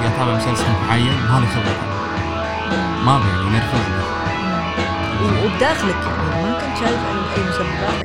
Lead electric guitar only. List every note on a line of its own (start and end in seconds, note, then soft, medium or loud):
0.65 0.70 D5 medium
0.81 0.98 E5 loud
0.98 1.15 F#5 medium
1.15 1.41 E5 medium
1.41 1.64 D5 medium
3.47 4.00 G#5 loud
4.00 4.27 F#5 medium
4.30 4.42 E5 medium
4.43 4.61 E5 medium
4.61 4.77 D5 medium
4.77 4.93 C#5 medium
4.94 5.11 D5 medium
5.11 5.27 C#5 medium
5.27 5.44 D5 medium
5.44 5.94 C#5 medium
7.90 8.02 D5 medium